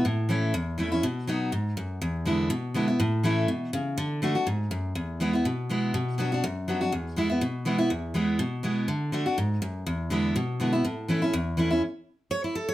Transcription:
0.05 A2
0.29 E3 A3 C#4 E4
0.54 E2
0.78 E3 A3 C#4 E4
0.92 C#4 E4
1.03 B2
1.27 F#3 B3 D#4 F#4
1.52 G#2
1.77 F#2
2.02 E2
2.25 D3 G#3 B3 E4
2.50 B2
2.74 D3 G#3 B3 E4
2.88 B3 E4
3.00 A2
3.23 E3 A3 C#4 E4
3.48 B2
3.73 C#3
3.98 D3
4.22 D3 A3 D4 F#4
4.35 D4 F#4
4.47 G#2
4.71 F#2
4.95 E2
5.20 E3 G#3 B3 E4
5.33 B3 E4
5.45 B2
5.70 E3 G#3 B3 E4
5.94 B2
6.18 F#3 B3 D4 F#4
6.32 D4 F#4
6.44 F#2
6.68 F#3 B3 D4 F#4
6.81 D4 F#4
6.92 E2
7.16 E3 G#3 B3 E4
7.30 B3 E4
7.41 B2
7.65 E3 G#3 B3 E4
7.78 B3 E4
7.90 E2
8.14 E3 G#3 B3 E4
8.39 B2
8.63 E3 G#3 B3 E4
8.88 D3
9.12 D3 A3 D4 F#4
9.26 D4 F#4
9.38 G#2
9.62 F#2
9.87 E2
10.10 D3 G#3 B3 E4
10.36 B2
10.60 D3 G#3 B3 E4
10.73 B3 E4
10.85 A2
11.08 E3 A3 C#4 E4
11.22 C#4 E4
11.33 E2
11.57 E3 A3 C#4 E4
11.70 C#4 E4
12.31 C#5
12.44 E4
12.55 A4
12.69 C#5

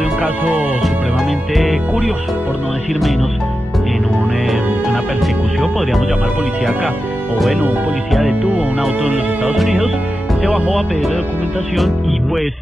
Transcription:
Already playing: A1 A2 C#3 A3 C#4 E4 C#5 E5 A5 B5
0.10 A3 C#4 E4 C#5 E5, closed hi-hat
0.38 G#5
0.47 A5
0.81 F2 A3 C#4 E4 C#5 E5, snare, closed hi-hat
1.19 B4 G#5
1.55 E2 E3 G#3 E4 F#4 B4 E5, kick, closed hi-hat
2.28 G#3 E4 F#4 B4 E5, closed hi-hat
3.01 B1 G#3 E4 F#4 B4 E5 F#5, snare, closed hi-hat
3.40 C#5 A5
3.74 F#1 F#2 F#3 G#3 A3 C#4 F#4 G#4 C#5, kick, closed hi-hat
4.13 A5
4.47 G#3 A3 C#4 F#4 B4 C#5, closed hi-hat
4.84 G#4 G#5
5.21 E2 G#3 A3 C#4 F#4 C#5, snare, closed hi-hat
5.57 A5
5.93 G2 B2 D3 G3 B3 D4 G4 B4 D5 B5, kick, closed hi-hat
6.29 B4 D5 B5
6.54 E5
6.67 G3 B3 D4 B4 C#5, closed hi-hat
6.76 F#5
7.02 G4 B4
7.38 G#2 G3 B3 D4 B4 D5 G5, snare, closed hi-hat
7.76 E4 G5
8.11 A1 A2 C#3 A3 C#4 E4 A4 C#5 E5 F#5, kick, closed hi-hat
8.84 A3 C#4 E4 C#5 E5, closed hi-hat
9.20 E5
9.55 F#2 A3 C#4 E4 C#5 E5, snare, closed hi-hat
9.93 C#4 F#5
10.29 E2 E3 G#3 E4 F#4 G#4 B4 E5 G#5, kick, closed hi-hat
11.03 G#3 D4 E4 F#4 B4 E5, closed hi-hat
11.77 E2 G#3 E4 F#4 B4 E5, snare, closed hi-hat

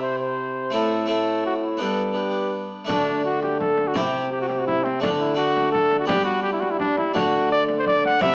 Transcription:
Already playing: C3 C4 E4
0.02 C5
0.19 C5
0.70 A2 A3 C4 E4 A4
1.06 A3 C4 E4 A4
1.46 F#4
1.63 E4
1.77 G2 B3 D4 G4 A4
2.13 B3 D4 G4
2.85 D3 A3 D4 F#4
2.89 D3 D4, frame drum
3.25 F#4
3.42 G4, frame drum
3.60 A4, frame drum
3.78 frame drum
3.87 F#4
3.94 C3 C4 E4 G4, frame drum
4.31 G4
4.41 F#4
4.48 G4, frame drum
4.59 F#4
4.67 E4, frame drum
4.84 C4, frame drum
5.00 D3 A3 D4, frame drum
5.19 E4
5.35 A3 D4 F#4
5.56 frame drum
5.72 A4, frame drum
5.91 frame drum
6.00 F#4
6.06 G3 B3 D4 G4, frame drum
6.25 F#4
6.43 G4
6.53 E4
6.60 F#4, frame drum
6.71 E4
6.80 D4, frame drum
6.97 E4, frame drum
7.14 D3 A3 D4 F#4, frame drum
7.52 D5
7.68 frame drum
7.79 C5
7.86 D5, frame drum
8.04 F#5, frame drum
8.19 C3 C4 E4 E5, frame drum

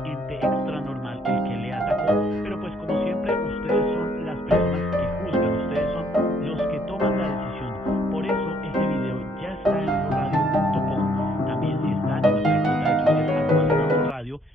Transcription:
Already playing: C3 G4 C5 D#5
0.42 G3 C4 D#4 C5 D#5 G5
1.25 G3 C4 D#4 F5
1.72 G5
1.80 F5
1.90 D#5
1.98 F5
2.07 G#2 G#4 B4 D#5
2.88 G#3 B3 D#4 C#5
3.29 A#4
3.69 G#3 B3 D#4 G#4 B4
4.51 F2 A4 C5 D#5
4.92 D5
5.33 A3 C4 F4 C5
5.75 D5
6.14 A3 C4 F4 D#5
6.58 D5
7.00 C2 D#4 G4 C5
7.85 G3 C4 D#4
8.29 A#4
8.74 G3 C4 D#4 C5
9.65 C2 G4 D#5
9.88 G2 F5
10.10 C3 G5
10.31 D#3 A5
10.53 G2 D#5 G5
10.75 C3
10.97 G2
11.18 D#4
11.39 C3
11.62 D#3
11.83 G2
12.04 C3
12.23 G#2 B4 D#5
12.45 D#3 F5
12.65 B3 F#5
12.85 D#4 F5
13.06 D#3 D#5
13.28 B3 C#5
13.49 D#3 B4
13.70 G#4 A#4
13.90 B3 B4

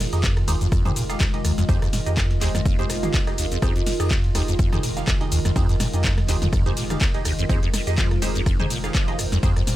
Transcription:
Already playing: D#3 G#3 F4 G#4 A#4
0.00 open hi-hat, cabasa
0.11 F2 D#4 G4 G#4 D#5, snare, closed hi-hat, cabasa
0.23 D#2, kick, snare, clap, closed hi-hat, ride, cabasa
0.37 cross-stick, snare, closed hi-hat
0.48 F1 D#2 D#4 G4 G#4 C5, snare, closed hi-hat, open hi-hat, ride, cabasa
0.61 F2, snare, closed hi-hat, cabasa
0.72 F2, kick, cross-stick, closed hi-hat, ride, cabasa
0.85 F1 F2 D#4 G4 G#4 C5, closed hi-hat, mid tom
0.96 A#2, closed hi-hat, open hi-hat, ride, cabasa
1.09 D#4 G4 G#4 F5, cross-stick, snare, closed hi-hat, cabasa
1.20 D#2, kick, snare, clap, closed hi-hat, ride, cabasa
1.33 F1 D#4 G4 G#4 D#5, snare, closed hi-hat
1.45 D#2, cross-stick, closed hi-hat, open hi-hat, ride, cabasa
1.58 F2, snare, closed hi-hat, cabasa
1.69 F1 F2 D#4 G4 G#4 C5, kick, closed hi-hat, ride, cabasa
1.82 F2, cross-stick, snare, closed hi-hat
1.93 A#2, snare, closed hi-hat, open hi-hat, ride, cabasa
2.06 F2 D#4 G4 G#4 D#5, closed hi-hat, cabasa
2.17 D#2, kick, cross-stick, snare, clap, closed hi-hat, ride, cabasa
2.30 snare, closed hi-hat
2.41 F1 D#2 D#4 G4 G#4 C5, snare, clap, closed hi-hat, open hi-hat, ride, cabasa
2.55 F2, cross-stick, snare, closed hi-hat, mid tom, cabasa
2.65 F2, kick, closed hi-hat, ride, cabasa
2.79 F1 F2 D#4 G4 G#4 C5, closed hi-hat
2.89 A#2, cross-stick, snare, closed hi-hat, open hi-hat, ride, cabasa
3.03 D#4 G4 G#4 F5, snare, closed hi-hat, mid tom, cabasa
3.14 D#2, kick, snare, clap, closed hi-hat, ride, cabasa
3.27 F1 D#4 G4 G#4 D#5, cross-stick, snare, closed hi-hat
3.38 D#2, closed hi-hat, open hi-hat, ride, cabasa
3.51 F2, closed hi-hat, cabasa
3.62 F1 F2 D#4 G4 G#4 C5, kick, cross-stick, closed hi-hat, ride, cabasa
3.76 F2, closed hi-hat
3.86 A#2, snare, open hi-hat, ride, cabasa
4.00 F2 D#4 G4 G#4 D#5, cross-stick, snare, closed hi-hat, cabasa
4.10 D#2, kick, snare, clap, ride, cabasa
4.24 snare, closed hi-hat
4.35 F1 D#2 D#4 G4 G#4 C5, cross-stick, snare, closed hi-hat, open hi-hat, ride, cabasa
4.48 F2, snare, closed hi-hat, cabasa
4.59 F2, kick, closed hi-hat, ride, cabasa
4.72 F1 F2 D#4 G4 G#4 C5, cross-stick, closed hi-hat, mid tom
4.83 A#2, closed hi-hat, open hi-hat, ride, cabasa
4.97 D#4 G4 G#4 F5, snare, closed hi-hat, cabasa
5.07 D#2, kick, cross-stick, snare, clap, closed hi-hat, ride, cabasa
5.21 F1 D#4 G4 G#4 D#5, snare, closed hi-hat
5.32 D#2, closed hi-hat, open hi-hat, ride, cabasa
5.45 F2, cross-stick, snare, closed hi-hat, cabasa
5.56 F1 F2 D#4 G4 G#4 C5, kick, closed hi-hat, ride, cabasa
5.69 F2, snare, closed hi-hat
5.80 A#2, cross-stick, snare, closed hi-hat, open hi-hat, ride, cabasa
5.93 F2 D#4 G4 G#4 D#5, closed hi-hat, cabasa
6.04 D#2, kick, snare, clap, closed hi-hat, ride, cabasa
6.18 cross-stick, snare, closed hi-hat
6.28 F1 D#2 D#4 G4 G#4 C5, snare, clap, closed hi-hat, open hi-hat, ride, cabasa
6.42 F2, snare, closed hi-hat, mid tom, cabasa
6.53 F2, kick, cross-stick, closed hi-hat, ride, cabasa
6.66 F1 F2 D#4 G4 G#4 C5, closed hi-hat
6.77 A#2, snare, closed hi-hat, open hi-hat, ride, cabasa
6.90 D#4 G4 G#4 F5, cross-stick, snare, closed hi-hat, mid tom, cabasa
7.01 D#2, kick, snare, clap, closed hi-hat, ride, cabasa
7.14 F1 D#4 G4 G#4 D#5, snare, closed hi-hat
7.25 D#2, cross-stick, closed hi-hat, open hi-hat, ride, cabasa
7.39 F2, closed hi-hat, cabasa
7.49 F1 F2 D#4 G4 G#4 A#4 C5, kick, closed hi-hat, ride, cabasa
7.63 F2, closed hi-hat
7.74 A#2, cross-stick, snare, open hi-hat, ride, cabasa
7.85 F2 D#4 G4 G#4 C5 D#5, snare, closed hi-hat, cabasa
7.98 F3, kick, snare, clap, closed hi-hat, ride, cabasa
8.11 cross-stick, snare, closed hi-hat
8.22 F1 D#2 D#4 G4 G#4 C5, snare, closed hi-hat, open hi-hat, ride, cabasa
8.35 F2, snare, closed hi-hat, cabasa
8.46 F2, kick, cross-stick, closed hi-hat, ride, cabasa
8.59 F1 F2 D#4 G4 G#4 C5, closed hi-hat, mid tom
8.70 A#2, closed hi-hat, open hi-hat, ride, cabasa
8.84 D#4 G4 G#4 F5, cross-stick, snare, closed hi-hat, cabasa
8.94 F3, kick, snare, clap, closed hi-hat, ride, cabasa
9.07 F1 D#4 G4 G#4 D#5, snare, closed hi-hat
9.19 D#2, cross-stick, closed hi-hat, open hi-hat, ride, cabasa
9.32 F2, snare, closed hi-hat, cabasa
9.43 F1 F2 D#4 G4 G#4 C5, kick, closed hi-hat, ride, cabasa
9.56 F2, cross-stick, snare, closed hi-hat
9.67 A#2, snare, closed hi-hat, open hi-hat, ride, cabasa

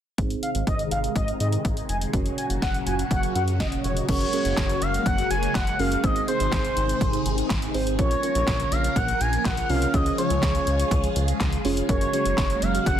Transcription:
0.18 G#1 C3 D#3 G#3 C4 D#4 G#4 C5, kick, closed hi-hat
0.30 closed hi-hat
0.43 F5, closed hi-hat
0.55 G#1, closed hi-hat
0.67 G#1 D#5, kick, closed hi-hat
0.79 closed hi-hat
0.91 G#1 F5, closed hi-hat
1.04 closed hi-hat
1.16 G#1 D#5, kick, closed hi-hat
1.28 closed hi-hat
1.40 G#2 D#5, closed hi-hat
1.52 closed hi-hat
1.65 G#1, kick, closed hi-hat
1.77 closed hi-hat
1.89 F1 G#5, closed hi-hat
2.01 closed hi-hat
2.13 F#1 A#2 C#3 F#3 C#4 F#4 A#4 C#5, kick, closed hi-hat
2.26 closed hi-hat
2.38 G#5, closed hi-hat
2.50 F#1, closed hi-hat
2.62 F#1 F#5, kick, snare, closed hi-hat
2.74 closed hi-hat
2.87 F#1 G#5, closed hi-hat
2.99 closed hi-hat
3.11 F#1 F#5, kick, closed hi-hat
3.23 closed hi-hat
3.35 F#2 F#5, closed hi-hat
3.48 closed hi-hat
3.60 F#1 D#5, kick, snare, closed hi-hat
3.72 closed hi-hat
3.84 F1 C#5, closed hi-hat
3.97 closed hi-hat
4.09 F#1 C#3 F#3 G#3 A#3 C#4 F#4 G#4 A#4 C#5, kick, closed hi-hat, crash
4.21 closed hi-hat
4.33 C#4 F#4 G#4 A#4, closed hi-hat
4.45 F#1, closed hi-hat
4.57 F#1, kick, snare, clap, closed hi-hat
4.70 closed hi-hat
4.82 F#1 F5, closed hi-hat
4.94 closed hi-hat
5.06 F#1 F#5, kick, closed hi-hat
5.18 closed hi-hat
5.31 F#1 G#5, closed hi-hat
5.43 closed hi-hat
5.55 F#1 F#5, kick, snare, clap, closed hi-hat
5.67 closed hi-hat
5.79 F#1 C#4 F#4 G#4 A#4 F5, open hi-hat
5.92 closed hi-hat
6.04 G#1 C3 D#3 C4 D#4 G#4 C5 D#5, kick, closed hi-hat
6.16 closed hi-hat
6.28 C4 D#4 G#4 C5, closed hi-hat
6.40 G#1, closed hi-hat
6.52 G#1, kick, snare, clap, closed hi-hat
6.65 closed hi-hat
6.77 G#1, closed hi-hat
6.89 closed hi-hat
7.01 G#1, kick, closed hi-hat
7.13 closed hi-hat
7.26 G#1, closed hi-hat
7.38 closed hi-hat
7.50 G#1, kick, snare, clap, closed hi-hat
7.62 closed hi-hat
7.74 G#1 C4 D#4 G#4 C5, open hi-hat
7.87 closed hi-hat
7.99 A#1 C#3 F3 A#3 C#4 F4 A#4 C#5, kick, closed hi-hat
8.11 closed hi-hat
8.23 C#4 F4 A#4 C#5, closed hi-hat
8.35 A#1, closed hi-hat
8.48 A#1, kick, snare, clap, closed hi-hat
8.60 closed hi-hat
8.72 A#1 F5, closed hi-hat
8.84 closed hi-hat
8.96 A#1 F#5, kick, closed hi-hat
9.08 closed hi-hat
9.21 A#1 G#5, closed hi-hat
9.33 closed hi-hat
9.45 A#1 F#5, kick, snare, clap, closed hi-hat
9.57 closed hi-hat
9.69 C2 C#4 F4 A#4 C#5 F5, open hi-hat
9.82 closed hi-hat
9.94 C#2 G#3 C#4 F4 G#4 C#5 D#5, kick, closed hi-hat
10.06 closed hi-hat
10.18 C#4 F4 G#4 C#5, closed hi-hat
10.30 C#2, closed hi-hat
10.43 C#2, kick, snare, clap, closed hi-hat
10.55 closed hi-hat
10.67 C#2, closed hi-hat
10.80 closed hi-hat
10.91 C#2, kick, closed hi-hat
11.04 closed hi-hat
11.16 C#2, closed hi-hat
11.28 closed hi-hat
11.40 C#2, kick, snare, clap, closed hi-hat
11.53 closed hi-hat
11.65 F1 C#4 F4 G#4 C#5, open hi-hat
11.77 closed hi-hat
11.89 F#1 C#3 F#3 A#3 C#4 F#4 A#4 C#5, kick, closed hi-hat
12.01 closed hi-hat
12.13 C#4 F#4 G#4 C#5, closed hi-hat
12.26 F#1, closed hi-hat
12.38 F#1, kick, snare, clap, closed hi-hat
12.50 closed hi-hat
12.62 F#1 F5, closed hi-hat
12.75 closed hi-hat
12.86 F#1 F#5, kick, closed hi-hat

